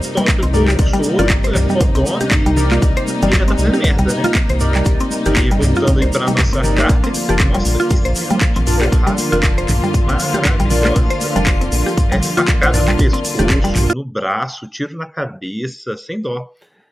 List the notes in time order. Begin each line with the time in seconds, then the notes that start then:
Already playing: C3 G3 A#3 D#4
0.03 muted conga, shaker
0.17 G3, closed hi-hat, high conga, shaker
0.28 kick, clap, closed hi-hat, shaker
0.43 C2 C4, closed hi-hat, high conga, low conga, shaker
0.53 D#4 G4 A#4 D5, mid tom, muted conga, shaker
0.68 G4, clap, shaker
0.79 C2 D#4 G4 A#4 D5, kick, closed hi-hat, shaker
0.93 G3, closed hi-hat, muted conga, shaker
1.03 high conga, shaker
1.19 G1 D#4 F4 G4 A#4 D5, closed hi-hat, low conga, shaker
1.29 kick, clap, closed hi-hat, muted conga, shaker
1.44 C5, closed hi-hat, shaker
1.55 C2, clap, mid tom, high conga, low conga, shaker
1.69 G3, muted conga, shaker
1.81 kick, closed hi-hat, mid tom, shaker
1.95 C2 C4, closed hi-hat, shaker
2.06 muted conga, shaker
2.20 G4, closed hi-hat, high conga, shaker
2.31 kick, clap, closed hi-hat, mid tom, shaker
2.46 C2 G3, closed hi-hat, shaker
2.56 D#4 G4 A#4 D5, muted conga, low conga, shaker
2.71 F4, clap, high conga, shaker
2.82 C2 D#4 G4 A#4 D5, kick, closed hi-hat, shaker
2.97 C5, closed hi-hat, muted conga, shaker
3.08 high conga, shaker
3.22 G1 G3 D#4 G4 A#4 D5, closed hi-hat, low conga, shaker
3.33 kick, clap, closed hi-hat, shaker
3.48 C4, closed hi-hat, shaker
3.58 C2, high conga, shaker
3.73 G4, muted conga, shaker
3.84 kick, closed hi-hat, mid tom, shaker
3.99 C2 G3, closed hi-hat, shaker
4.09 muted conga, shaker
4.24 F4, closed hi-hat, high conga, shaker
4.35 kick, clap, closed hi-hat, shaker
4.49 C2 C5, closed hi-hat, high conga, low conga, shaker
4.60 D#4 G4 A#4 D5, mid tom, muted conga, shaker
4.75 G3, clap, shaker
4.85 C2 D#4 G4 A#4 D5, kick, closed hi-hat, shaker
5.00 C4, closed hi-hat, muted conga, shaker
5.11 high conga, shaker
5.26 G1 D#4 G4 A#4 D5, closed hi-hat, low conga, shaker
5.37 kick, clap, closed hi-hat, muted conga, shaker
5.51 G3, closed hi-hat, shaker
5.62 C2, clap, mid tom, high conga, low conga, shaker
5.75 F4, muted conga, shaker
5.87 kick, closed hi-hat, mid tom, shaker
6.02 C2 C5, closed hi-hat, shaker
6.13 muted conga, shaker
6.27 G3, closed hi-hat, high conga, shaker
6.38 kick, clap, closed hi-hat, mid tom, shaker
6.53 G1 C4, closed hi-hat, shaker
6.63 D#4 G4 A#4 D5, muted conga, low conga, shaker
6.78 G4, clap, high conga, shaker
6.89 A#1 D3 F3 D4 F4 A#4 D5, kick, closed hi-hat, shaker
7.04 C4, closed hi-hat, muted conga, shaker
7.14 open hi-hat, high conga, shaker
7.29 F1 D4 F4 G4 A#4 D5, closed hi-hat, low conga, shaker
7.40 kick, clap, closed hi-hat, shaker
7.54 G3, closed hi-hat, shaker
7.65 A#1, open hi-hat, high conga, shaker
7.80 F4, muted conga, shaker
7.90 kick, closed hi-hat, mid tom, shaker
8.05 A#1 C5, closed hi-hat, shaker
8.15 open hi-hat, muted conga, shaker
8.30 G3, closed hi-hat, high conga, shaker
8.41 kick, clap, closed hi-hat, shaker
8.56 A#1 C4, closed hi-hat, high conga, low conga, shaker
8.67 D4 F4 A#4 D5, mid tom, open hi-hat, muted conga, shaker
8.82 G4, clap, shaker
8.92 A#1 D4 F4 A#4 D5, kick, closed hi-hat, shaker
9.07 G3, closed hi-hat, muted conga, shaker
9.18 open hi-hat, high conga, shaker
9.32 F1 D4 F4 A#4 D5, closed hi-hat, low conga, shaker
9.43 kick, clap, closed hi-hat, muted conga, shaker
9.58 C5, closed hi-hat, shaker
9.69 A#1, clap, mid tom, open hi-hat, high conga, low conga, shaker
9.83 G3, muted conga, shaker
9.94 kick, closed hi-hat, mid tom, shaker
10.09 A#1 C4, closed hi-hat, shaker
10.19 open hi-hat, muted conga, shaker
10.34 G4, closed hi-hat, high conga, shaker
10.45 kick, clap, closed hi-hat, mid tom, shaker
10.60 A#1 G3, closed hi-hat, shaker
10.70 D4 F4 A#4 D5, open hi-hat, muted conga, low conga, shaker
10.85 F4, clap, high conga, shaker
10.96 A#1 D4 F4 A#4 D5, kick, closed hi-hat, shaker
11.10 C5, closed hi-hat, muted conga, shaker
11.21 open hi-hat, high conga, shaker
11.36 F1 G3 D4 F4 A#4 D5, closed hi-hat, low conga, shaker
11.47 kick, clap, closed hi-hat, muted conga, shaker
11.61 C4, closed hi-hat, shaker
11.72 A#1, open hi-hat, high conga, shaker
11.86 G4, muted conga, shaker
11.98 kick, closed hi-hat, mid tom, shaker
12.12 A#1 G3, closed hi-hat, shaker
12.23 open hi-hat, muted conga, shaker
12.37 F4, closed hi-hat, high conga, shaker
12.48 kick, clap, closed hi-hat, shaker
12.62 A#1 C5, closed hi-hat, high conga, low conga, shaker
12.74 D4 F4 A#4 D5, mid tom, open hi-hat, muted conga, shaker
12.87 G3, clap, shaker
12.99 A#1 D4 F4 A#4 D5, kick, closed hi-hat, shaker
13.13 C4, closed hi-hat, muted conga, shaker
13.25 open hi-hat, high conga, shaker
13.39 F1 D4 F4 G4 A#4 D5, closed hi-hat, low conga, shaker
13.50 kick, clap, closed hi-hat, shaker
13.64 G3, closed hi-hat, shaker
13.76 A#1, clap, mid tom, open hi-hat, high conga, low conga, shaker
13.90 F4, closed hi-hat, shaker